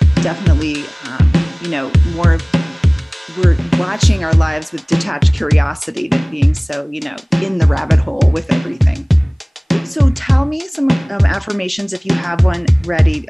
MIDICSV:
0, 0, Header, 1, 2, 480
1, 0, Start_track
1, 0, Tempo, 596421
1, 1570, Time_signature, 4, 2, 24, 8
1, 10684, End_track
2, 0, Start_track
2, 0, Title_t, "Drums"
2, 12, Note_on_c, 9, 36, 100
2, 18, Note_on_c, 9, 51, 50
2, 92, Note_off_c, 9, 36, 0
2, 98, Note_off_c, 9, 51, 0
2, 134, Note_on_c, 9, 51, 95
2, 135, Note_on_c, 9, 38, 112
2, 214, Note_off_c, 9, 51, 0
2, 216, Note_off_c, 9, 38, 0
2, 373, Note_on_c, 9, 36, 98
2, 374, Note_on_c, 9, 51, 61
2, 454, Note_off_c, 9, 36, 0
2, 455, Note_off_c, 9, 51, 0
2, 493, Note_on_c, 9, 51, 46
2, 574, Note_off_c, 9, 51, 0
2, 601, Note_on_c, 9, 51, 86
2, 681, Note_off_c, 9, 51, 0
2, 848, Note_on_c, 9, 51, 61
2, 928, Note_off_c, 9, 51, 0
2, 965, Note_on_c, 9, 36, 96
2, 972, Note_on_c, 9, 38, 39
2, 1045, Note_off_c, 9, 36, 0
2, 1052, Note_off_c, 9, 38, 0
2, 1083, Note_on_c, 9, 38, 122
2, 1089, Note_on_c, 9, 51, 80
2, 1163, Note_off_c, 9, 38, 0
2, 1170, Note_off_c, 9, 51, 0
2, 1325, Note_on_c, 9, 51, 64
2, 1405, Note_off_c, 9, 51, 0
2, 1566, Note_on_c, 9, 36, 118
2, 1566, Note_on_c, 9, 51, 75
2, 1646, Note_off_c, 9, 36, 0
2, 1646, Note_off_c, 9, 51, 0
2, 1799, Note_on_c, 9, 51, 54
2, 1804, Note_on_c, 9, 36, 89
2, 1879, Note_off_c, 9, 51, 0
2, 1884, Note_off_c, 9, 36, 0
2, 1926, Note_on_c, 9, 51, 53
2, 2007, Note_off_c, 9, 51, 0
2, 2041, Note_on_c, 9, 51, 87
2, 2043, Note_on_c, 9, 38, 106
2, 2122, Note_off_c, 9, 51, 0
2, 2123, Note_off_c, 9, 38, 0
2, 2283, Note_on_c, 9, 51, 61
2, 2284, Note_on_c, 9, 36, 92
2, 2364, Note_off_c, 9, 36, 0
2, 2364, Note_off_c, 9, 51, 0
2, 2405, Note_on_c, 9, 51, 47
2, 2485, Note_off_c, 9, 51, 0
2, 2515, Note_on_c, 9, 51, 82
2, 2595, Note_off_c, 9, 51, 0
2, 2761, Note_on_c, 9, 51, 59
2, 2766, Note_on_c, 9, 36, 92
2, 2842, Note_off_c, 9, 51, 0
2, 2846, Note_off_c, 9, 36, 0
2, 2888, Note_on_c, 9, 38, 38
2, 2969, Note_off_c, 9, 38, 0
2, 2998, Note_on_c, 9, 38, 122
2, 3004, Note_on_c, 9, 51, 77
2, 3078, Note_off_c, 9, 38, 0
2, 3085, Note_off_c, 9, 51, 0
2, 3241, Note_on_c, 9, 36, 93
2, 3241, Note_on_c, 9, 51, 64
2, 3322, Note_off_c, 9, 36, 0
2, 3322, Note_off_c, 9, 51, 0
2, 3482, Note_on_c, 9, 36, 98
2, 3482, Note_on_c, 9, 42, 75
2, 3563, Note_off_c, 9, 36, 0
2, 3563, Note_off_c, 9, 42, 0
2, 3719, Note_on_c, 9, 42, 57
2, 3800, Note_off_c, 9, 42, 0
2, 3846, Note_on_c, 9, 42, 55
2, 3926, Note_off_c, 9, 42, 0
2, 3962, Note_on_c, 9, 42, 92
2, 3963, Note_on_c, 9, 38, 85
2, 4042, Note_off_c, 9, 42, 0
2, 4044, Note_off_c, 9, 38, 0
2, 4204, Note_on_c, 9, 36, 85
2, 4205, Note_on_c, 9, 42, 57
2, 4285, Note_off_c, 9, 36, 0
2, 4285, Note_off_c, 9, 42, 0
2, 4326, Note_on_c, 9, 42, 47
2, 4406, Note_off_c, 9, 42, 0
2, 4433, Note_on_c, 9, 42, 84
2, 4440, Note_on_c, 9, 36, 87
2, 4514, Note_off_c, 9, 42, 0
2, 4520, Note_off_c, 9, 36, 0
2, 4684, Note_on_c, 9, 42, 60
2, 4764, Note_off_c, 9, 42, 0
2, 4803, Note_on_c, 9, 42, 51
2, 4883, Note_off_c, 9, 42, 0
2, 4923, Note_on_c, 9, 38, 100
2, 4930, Note_on_c, 9, 42, 74
2, 5004, Note_off_c, 9, 38, 0
2, 5010, Note_off_c, 9, 42, 0
2, 5168, Note_on_c, 9, 36, 77
2, 5170, Note_on_c, 9, 42, 65
2, 5248, Note_off_c, 9, 36, 0
2, 5251, Note_off_c, 9, 42, 0
2, 5282, Note_on_c, 9, 42, 46
2, 5363, Note_off_c, 9, 42, 0
2, 5413, Note_on_c, 9, 42, 78
2, 5493, Note_off_c, 9, 42, 0
2, 5647, Note_on_c, 9, 42, 59
2, 5728, Note_off_c, 9, 42, 0
2, 5777, Note_on_c, 9, 42, 51
2, 5858, Note_off_c, 9, 42, 0
2, 5893, Note_on_c, 9, 42, 95
2, 5895, Note_on_c, 9, 38, 90
2, 5974, Note_off_c, 9, 42, 0
2, 5976, Note_off_c, 9, 38, 0
2, 6131, Note_on_c, 9, 36, 85
2, 6136, Note_on_c, 9, 42, 59
2, 6212, Note_off_c, 9, 36, 0
2, 6216, Note_off_c, 9, 42, 0
2, 6256, Note_on_c, 9, 42, 46
2, 6337, Note_off_c, 9, 42, 0
2, 6366, Note_on_c, 9, 36, 87
2, 6366, Note_on_c, 9, 42, 90
2, 6446, Note_off_c, 9, 36, 0
2, 6447, Note_off_c, 9, 42, 0
2, 6609, Note_on_c, 9, 42, 61
2, 6613, Note_on_c, 9, 36, 74
2, 6690, Note_off_c, 9, 42, 0
2, 6694, Note_off_c, 9, 36, 0
2, 6730, Note_on_c, 9, 42, 49
2, 6810, Note_off_c, 9, 42, 0
2, 6851, Note_on_c, 9, 38, 103
2, 6857, Note_on_c, 9, 42, 80
2, 6931, Note_off_c, 9, 38, 0
2, 6937, Note_off_c, 9, 42, 0
2, 7090, Note_on_c, 9, 36, 81
2, 7096, Note_on_c, 9, 42, 66
2, 7171, Note_off_c, 9, 36, 0
2, 7176, Note_off_c, 9, 42, 0
2, 7207, Note_on_c, 9, 42, 45
2, 7287, Note_off_c, 9, 42, 0
2, 7329, Note_on_c, 9, 36, 96
2, 7332, Note_on_c, 9, 42, 78
2, 7410, Note_off_c, 9, 36, 0
2, 7413, Note_off_c, 9, 42, 0
2, 7567, Note_on_c, 9, 42, 59
2, 7648, Note_off_c, 9, 42, 0
2, 7693, Note_on_c, 9, 42, 50
2, 7773, Note_off_c, 9, 42, 0
2, 7809, Note_on_c, 9, 42, 94
2, 7811, Note_on_c, 9, 38, 88
2, 7890, Note_off_c, 9, 42, 0
2, 7892, Note_off_c, 9, 38, 0
2, 8050, Note_on_c, 9, 36, 82
2, 8052, Note_on_c, 9, 42, 59
2, 8131, Note_off_c, 9, 36, 0
2, 8133, Note_off_c, 9, 42, 0
2, 8177, Note_on_c, 9, 42, 49
2, 8257, Note_off_c, 9, 42, 0
2, 8286, Note_on_c, 9, 36, 87
2, 8286, Note_on_c, 9, 42, 87
2, 8367, Note_off_c, 9, 36, 0
2, 8367, Note_off_c, 9, 42, 0
2, 8532, Note_on_c, 9, 42, 61
2, 8613, Note_off_c, 9, 42, 0
2, 8651, Note_on_c, 9, 42, 48
2, 8731, Note_off_c, 9, 42, 0
2, 8771, Note_on_c, 9, 38, 101
2, 8777, Note_on_c, 9, 42, 79
2, 8851, Note_off_c, 9, 38, 0
2, 8857, Note_off_c, 9, 42, 0
2, 9011, Note_on_c, 9, 36, 74
2, 9014, Note_on_c, 9, 42, 65
2, 9091, Note_off_c, 9, 36, 0
2, 9095, Note_off_c, 9, 42, 0
2, 9127, Note_on_c, 9, 42, 47
2, 9207, Note_off_c, 9, 42, 0
2, 9255, Note_on_c, 9, 42, 76
2, 9336, Note_off_c, 9, 42, 0
2, 9491, Note_on_c, 9, 42, 59
2, 9571, Note_off_c, 9, 42, 0
2, 9618, Note_on_c, 9, 42, 52
2, 9698, Note_off_c, 9, 42, 0
2, 9734, Note_on_c, 9, 42, 98
2, 9735, Note_on_c, 9, 38, 89
2, 9814, Note_off_c, 9, 42, 0
2, 9816, Note_off_c, 9, 38, 0
2, 9847, Note_on_c, 9, 42, 32
2, 9928, Note_off_c, 9, 42, 0
2, 9971, Note_on_c, 9, 36, 80
2, 9973, Note_on_c, 9, 42, 57
2, 10052, Note_off_c, 9, 36, 0
2, 10054, Note_off_c, 9, 42, 0
2, 10093, Note_on_c, 9, 42, 46
2, 10173, Note_off_c, 9, 42, 0
2, 10202, Note_on_c, 9, 42, 83
2, 10206, Note_on_c, 9, 36, 83
2, 10283, Note_off_c, 9, 42, 0
2, 10286, Note_off_c, 9, 36, 0
2, 10332, Note_on_c, 9, 42, 30
2, 10412, Note_off_c, 9, 42, 0
2, 10451, Note_on_c, 9, 42, 64
2, 10454, Note_on_c, 9, 36, 78
2, 10532, Note_off_c, 9, 42, 0
2, 10535, Note_off_c, 9, 36, 0
2, 10572, Note_on_c, 9, 42, 51
2, 10652, Note_off_c, 9, 42, 0
2, 10684, End_track
0, 0, End_of_file